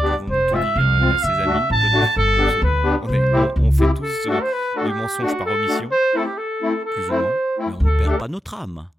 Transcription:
0.00 0.11 D2 medium
0.00 0.14 B3 soft
0.00 0.14 D4 soft
0.00 0.14 G4 medium
0.00 0.16 D5 loud
0.27 0.59 F1 medium
0.27 0.55 C5 medium
0.51 0.62 G#3 medium
0.51 0.62 C4 medium
0.51 0.63 F4 medium
0.51 0.79 E5 medium
0.76 1.06 C2 loud
0.76 1.25 F5 loud
1.00 1.10 G#3 medium
1.00 1.11 C4 medium
1.00 1.11 F4 medium
1.23 1.54 D2 medium
1.23 1.70 E5 loud
1.46 1.57 A3 medium
1.46 1.57 D4 medium
1.46 1.57 F#4 medium
1.70 2.00 A1 loud
1.70 2.14 A5 loud
1.93 2.04 A3 medium
1.93 2.03 D4 medium
1.93 2.03 F#4 medium
2.16 2.46 G1 medium
2.16 2.60 A4 loud
2.38 2.49 B3 medium
2.38 2.49 D4 medium
2.38 2.49 G4 medium
2.62 2.92 D2 loud
2.62 2.96 B4 loud
2.84 2.95 B3 medium
2.84 2.95 D4 medium
2.84 2.95 G4 medium
3.07 3.40 C2 medium
3.07 3.52 C5 medium
3.32 3.43 C4 medium
3.32 3.44 E4 medium
3.32 3.43 G4 medium
3.56 3.87 C#2 medium
3.80 3.91 C4 medium
3.80 3.91 E4 medium
3.80 3.91 G4 medium
4.02 4.26 A4 medium
4.27 4.39 A3 medium
4.27 4.39 D4 medium
4.27 4.39 F#4 medium
4.27 4.43 A4 medium
4.41 4.54 C5 medium
4.52 4.79 B4 medium
4.76 4.86 A3 medium
4.76 4.86 D4 soft
4.76 4.86 F#4 medium
4.76 4.90 A4 medium
4.88 5.24 G4 medium
5.21 5.32 A3 medium
5.21 5.33 D4 medium
5.21 5.32 F#4 medium
5.21 5.46 F#4 medium
5.46 5.78 A4 loud
5.68 5.79 A3 medium
5.68 5.79 D4 medium
5.68 5.79 F#4 medium
5.91 6.18 C5 loud
6.14 6.25 A3 medium
6.14 6.26 C4 medium
6.14 6.25 E4 medium
6.14 6.25 A4 medium
6.26 6.39 G4 medium
6.38 6.85 A4 medium
6.62 6.73 A3 medium
6.62 6.73 C4 medium
6.62 6.73 E4 medium
6.85 7.11 A4 medium
7.09 7.20 A3 medium
7.09 7.20 C4 medium
7.09 7.20 E4 medium
7.09 7.57 C5 medium
7.58 7.68 A3 medium
7.58 7.68 C4 soft
7.58 7.69 E4 medium
7.80 8.11 D2 medium
7.85 8.05 A4 medium
8.05 8.16 A3 medium
8.05 8.16 D4 medium
8.05 8.16 G4 medium
8.09 8.21 A4 medium

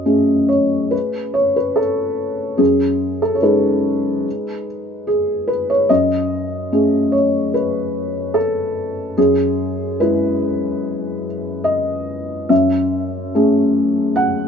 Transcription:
0.00 0.95 F#2 soft
0.00 0.49 D#5 medium
0.05 2.55 A3 soft
0.05 2.55 C#4 soft
0.05 2.55 G#4 soft
0.49 0.91 C#5 medium
0.91 1.34 B4 medium
1.34 1.55 C#5 medium
1.56 1.77 B4 medium
1.76 2.59 A4 medium
2.58 3.39 F#2 soft
2.58 3.20 G#4 medium
3.22 3.36 A4 medium
3.35 3.42 C#5 soft
3.42 5.86 G#3 soft
3.42 5.86 D#4 soft
3.42 5.06 G#4 soft
3.42 4.66 B4 medium
5.07 5.48 G#4 medium
5.48 5.68 B4 medium
5.70 5.90 C#5 medium
5.89 6.69 F#2 soft
5.89 7.12 D#5 medium
6.72 9.13 A3 soft
6.72 9.14 C#4 soft
6.72 9.14 G#4 soft
7.12 7.53 C#5 medium
7.54 8.35 B4 medium
8.34 9.17 A4 medium
9.18 9.97 F#2 soft
9.18 10.00 G#4 medium
10.00 12.47 G#3 soft
10.00 12.48 E4 soft
10.00 12.48 G#4 soft
10.00 11.24 B4 medium
11.64 12.50 D#5 medium
12.49 13.32 F#2 soft
12.49 14.17 E5 medium
13.35 14.48 A3 soft
13.35 14.48 C#4 soft
13.35 14.48 G#4 soft
14.16 14.48 F#5 medium

